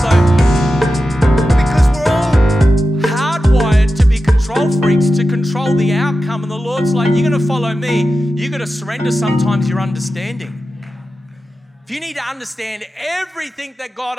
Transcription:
0.00 shaker
0.11 grand piano A#1, marimba D3 G#3 A#3 F4, floor tom, open hi-hat, shaker
0.27 floor tom, shaker
0.38 grand piano C2, marimba D#3 A#3 C4 G4, kick, crash, shaker
0.55 shaker
0.82 cross-stick, shaker
0.95 shaker
1.10 shaker
1.21 grand piano A#1, marimba D#3 A#3 C4 G4, kick, cross-stick, shaker
1.38 cross-stick, shaker
1.50 grand piano C2, kick, shaker
1.66 shaker
1.78 kick, shaker
1.94 shaker
2.05 grand piano A#1, cross-stick, shaker
2.22 shaker
2.33 grand piano G#1, marimba D#3 G#3 C4 G4, kick, shaker
2.49 shaker
2.61 marimba D#3 G#3 C4 G4, kick, shaker
2.78 shaker
3.04 cross-stick, shaker
3.17 shaker
3.32 shaker
3.44 marimba D#3 G#3 C4 G4, kick, shaker
3.60 cross-stick, shaker
3.72 kick, shaker
3.88 shaker
4.00 kick, shaker
4.16 shaker
4.28 kick, cross-stick, shaker
4.44 shaker
4.55 marimba D3 G3 C4 F4, cross-stick, shaker
4.72 shaker
4.83 marimba D3 G3 C4 F4
5.66 marimba D3 G3 C4 F4
6.77 marimba D3 G3 C4 F4
7.05 marimba D3 G#3 A#3 F4
7.88 marimba D3 G#3 A#3 F4
8.99 marimba D3 G#3 A#3 F4
9.27 marimba C3 G3 A#3 D#4

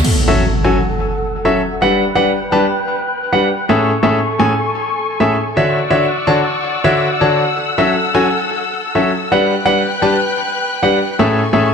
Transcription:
0.04 string section A4 F#5 E6, crash, impact
0.28 grand piano F#3 C#4 F#4 A4 E5
0.64 grand piano F#3 C#4 F#4 A4 G#5
1.45 grand piano F#3 C#4 F#4 A4 E5
1.82 grand piano G3 D4 G4 B4 F#5
1.92 string section B4 G5 F#6
2.15 grand piano G3 D4 G4 B4 F#5
2.52 grand piano G3 D4 G4 B4 A5
3.33 grand piano G3 D4 G4 B4 F#5
3.69 grand piano A2 C#4 G#4 A4 E5
3.79 string section A4 G#5 C#6
4.03 grand piano A2 C#4 G#4 A4 E5
4.39 grand piano A2 C#4 G#4 A4 G#5
5.20 grand piano A2 C#4 G#4 A4 E5
5.57 grand piano D3 D4 F#4 C#5 E5
5.67 string section D5 F#5 C#6 E6
5.90 grand piano D3 D4 F#4 C#5 E5
6.27 grand piano D3 D4 F#4 C#5 A5
6.84 grand piano D3 D4 F#4 C#5 E5
7.21 grand piano D3 D4 F#4 C#5 A5
7.55 string section A4
7.78 grand piano F#3 C#4 F#4 A4 E5
8.15 grand piano F#3 C#4 F#4 A4 G#5
8.95 grand piano F#3 C#4 F#4 A4 E5
9.32 grand piano G3 D4 G4 B4 F#5
9.42 string section B4 G5 F#6
9.65 grand piano G3 D4 G4 B4 F#5
10.02 grand piano G3 D4 G4 B4 A5
10.83 grand piano G3 D4 G4 B4 F#5
11.19 grand piano A2 C#4 G#4 A4 E5
11.30 string section A4 G#5 C#6
11.53 grand piano A2 C#4 G#4 A4 E5

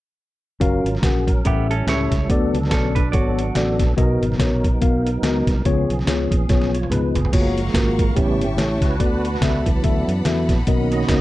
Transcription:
0.60 fingered electric bass F#1, tonewheel organ F#3 C#4 F4 A#4, tine electric piano C#4 F#4 A#4 F5, kick, closed hi-hat
0.84 fingered electric bass G#1, closed hi-hat
0.95 snare
1.02 fingered electric bass A#1, tine electric piano C#4 F#4 A#4 F#5, tonewheel organ G#4, kick, snare, closed hi-hat
1.27 tonewheel organ C#4 A#4, kick, closed hi-hat
1.45 fingered electric bass A1, tine electric piano A2 C#4 G4 A4 E5, tonewheel organ G3 B3 E4 A4, clean electric guitar B3 G4, kick, closed hi-hat
1.50 tonewheel organ C#4
1.71 clean electric guitar C#4 A4, closed hi-hat
1.87 fingered electric bass C#2, tine electric piano C#4 G4 A4 E5, clean electric guitar E4 C#5, snare, closed hi-hat
2.11 fingered electric bass C#2, kick, snare, closed hi-hat
2.29 fingered electric bass D2, tine electric piano D3 B3 F#4 A4 D5, tonewheel organ F#3 B3 D4 A4, kick, closed hi-hat
2.54 fingered electric bass C#2, closed hi-hat
2.63 snare
2.71 fingered electric bass B1, tine electric piano B3 F#4 A4 D5, clean electric guitar C#4 A4, kick, snare, closed hi-hat
2.95 clean electric guitar D4 B4, kick, closed hi-hat
3.12 fingered electric bass G#1, tine electric piano B3 F#4 A4 C#5, clean electric guitar F#4 D5, kick, closed hi-hat
3.39 closed hi-hat
3.55 fingered electric bass A1, tine electric piano B3 F#4 A4 D5, snare, closed hi-hat
3.79 fingered electric bass A#1, kick, snare, closed hi-hat
3.97 fingered electric bass B1, tine electric piano B2 B3 F#4 A#4 D#5, tonewheel organ F#3 B3 D#4 A4, kick, closed hi-hat
4.04 tonewheel organ A#4
4.21 fingered electric bass G#1, closed hi-hat
4.32 snare
4.38 fingered electric bass A#1, tine electric piano B3 F#4 A#4 C#5, kick, snare, closed hi-hat
4.64 kick, closed hi-hat
4.81 fingered electric bass B1, tine electric piano B3 F#4 A#4 F5, kick, closed hi-hat
5.07 closed hi-hat
5.22 fingered electric bass C#2, tine electric piano B3 F#4 A#4 D#5, snare, closed hi-hat
5.47 fingered electric bass C2, kick, snare, closed hi-hat
5.65 fingered electric bass C#2, tine electric piano C#3 B3 F4 G#4 C#5, tonewheel organ F3 B3 C#4 G#4, kick, closed hi-hat
5.90 fingered electric bass B1, closed hi-hat
5.99 snare
6.07 fingered electric bass C#2, tine electric piano B3 F4 G#4 C#5, snare, closed hi-hat
6.31 fingered electric bass A#1, kick, closed hi-hat
6.49 fingered electric bass B1, tine electric piano B3 F4 G#4 C#5, kick, snare, closed hi-hat
6.62 snare
6.74 tonewheel organ F4 C#5, closed hi-hat
6.83 high tom
6.90 fingered electric bass C#2, tine electric piano B3 F4 G#4 B4, tonewheel organ D#4 B4, closed hi-hat, mid tom
7.15 fingered electric bass F1, tonewheel organ B3 G#4, closed hi-hat, floor tom
7.25 floor tom
7.32 fingered electric bass F#1, tonewheel organ F3 G#3 A#3, tine electric piano A#3 F4 F#4 C#5, string section F5 F#5 A#5 C#6, kick, closed hi-hat, crash
7.58 closed hi-hat
7.67 snare
7.74 fingered electric bass G#1, tine electric piano A#3 F4 F#4 A#4, kick, snare, closed hi-hat
7.99 tonewheel organ A#4, kick, closed hi-hat
8.15 fingered electric bass A1, tine electric piano A2 A3 E4 G4 C#5, tonewheel organ C#3 G3 B3 C#4 E4 G4, string section E5 G5 A5 C#6, kick, closed hi-hat
8.39 fingered electric bass G1, closed hi-hat
8.57 fingered electric bass A1, tine electric piano A3 E4 G4 C#5, tonewheel organ A4, snare, closed hi-hat
8.81 fingered electric bass C#2, tonewheel organ F#4 B4, kick, snare, closed hi-hat
8.99 fingered electric bass D2, tine electric piano D3 B3 F#4 A4 D5, string section D5 F#5 B5, kick, closed hi-hat
9.25 closed hi-hat
9.34 snare
9.41 fingered electric bass C#2, tine electric piano B3 F#4 A4 E5, kick, snare, closed hi-hat
9.66 tonewheel organ E3 F#3 B3, kick, closed hi-hat
9.83 fingered electric bass D2, tine electric piano B3 F#4 A4 E5, kick, closed hi-hat
10.08 fingered electric bass F#2, closed hi-hat
10.25 fingered electric bass E2, tine electric piano B3 F#4 A4 E5, snare, closed hi-hat
10.49 fingered electric bass A#1, kick, snare, closed hi-hat
10.66 fingered electric bass B1, tine electric piano B2 B3 F#4 A#4 D#5, tonewheel organ D#3 A#3 C#4, string section D#5 A#5, kick, closed hi-hat
10.92 tonewheel organ F#4 D#5, closed hi-hat
11.01 snare
11.08 fingered electric bass C#2, tine electric piano B3 F#4 A#4 D#5, kick, snare, closed hi-hat

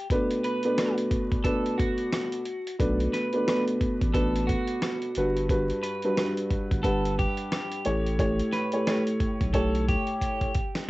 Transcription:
0.10 upright piano B2 A3 D4 B4, kick, closed hi-hat
0.31 closed hi-hat
0.44 clean electric guitar B4, closed hi-hat
0.63 upright piano B2 A3 D4 B4, closed hi-hat
0.77 upright piano B2 A3 D4 B4, cross-stick, snare, closed hi-hat
0.98 closed hi-hat
1.11 kick, closed hi-hat
1.32 kick, closed hi-hat
1.44 upright piano B2 A3 D4 B4, clean electric guitar A4, kick, closed hi-hat
1.66 closed hi-hat
1.78 clean electric guitar F#4, kick, closed hi-hat
1.98 closed hi-hat
2.12 cross-stick, snare, closed hi-hat
2.32 closed hi-hat
2.45 closed hi-hat
2.67 closed hi-hat
2.79 sub bass B1, upright piano B2 A3 D4 B4, kick, closed hi-hat
3.00 closed hi-hat
3.13 clean electric guitar B4, snare, closed hi-hat
3.33 upright piano B2 A3 D4 B4, closed hi-hat
3.47 upright piano B2 A3 D4 B4, cross-stick, snare, closed hi-hat
3.68 closed hi-hat
3.81 kick, closed hi-hat
4.01 sub bass A1, kick, closed hi-hat
4.14 upright piano B2 A3 D4 B4, clean electric guitar A4, kick, closed hi-hat
4.36 closed hi-hat
4.47 clean electric guitar F#4, kick, closed hi-hat
4.67 closed hi-hat
4.82 cross-stick, snare, closed hi-hat
5.02 closed hi-hat
5.15 sub bass G1, upright piano G2 G3 F#4 B4, closed hi-hat
5.37 closed hi-hat
5.49 upright piano G2 G3 F#4 B4, kick, closed hi-hat
5.70 closed hi-hat
5.83 clean electric guitar B4, closed hi-hat
6.02 upright piano G2 G3 F#4 B4, closed hi-hat
6.16 upright piano G2 G3 F#4 B4, cross-stick, snare, closed hi-hat
6.37 closed hi-hat
6.51 kick, closed hi-hat
6.71 sub bass G1, kick, closed hi-hat
6.83 upright piano G2 G3 B4 F#5, clean electric guitar A4, kick, closed hi-hat
7.05 closed hi-hat
7.19 clean electric guitar G4, kick, closed hi-hat
7.37 closed hi-hat
7.52 cross-stick, snare, closed hi-hat
7.72 closed hi-hat
7.85 sub bass A1, upright piano A2 A3 G4 C#5, closed hi-hat
8.06 closed hi-hat
8.19 upright piano A2 A3 G4 C#5, kick, closed hi-hat
8.39 closed hi-hat
8.53 clean electric guitar B4, snare, closed hi-hat
8.72 upright piano A2 A3 G4 C#5, closed hi-hat
8.87 upright piano A2 A3 G4 C#5, cross-stick, snare, closed hi-hat
9.07 closed hi-hat
9.20 kick, closed hi-hat
9.41 sub bass B1, kick, closed hi-hat
9.54 upright piano A2 A3 G4 C#5, clean electric guitar A4, kick, closed hi-hat
9.75 closed hi-hat
9.88 clean electric guitar G4, kick, closed hi-hat
10.07 closed hi-hat
10.21 kick, closed hi-hat
10.41 kick, closed hi-hat
10.54 kick, closed hi-hat
10.75 snare, closed hi-hat

